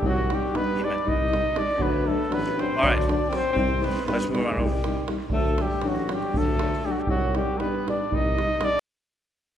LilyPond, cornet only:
\new Staff \with { instrumentName = "Cornet" } { \time 7/8 \tempo 4 = 119 fis'8 g'8 b'8 d''8 ees''4 d''8 | b'8 a'8 b'8 c''8 d''8 d''8 c''8 | c''8 b'8 b'16. b'32 aes'8 g'4 r8 | a'8 g'8 fis'8 g'8 a'4 g'32 fis'32 g'16 |
fis'8 g'8 b'8 d''8 ees''4 d''8 | }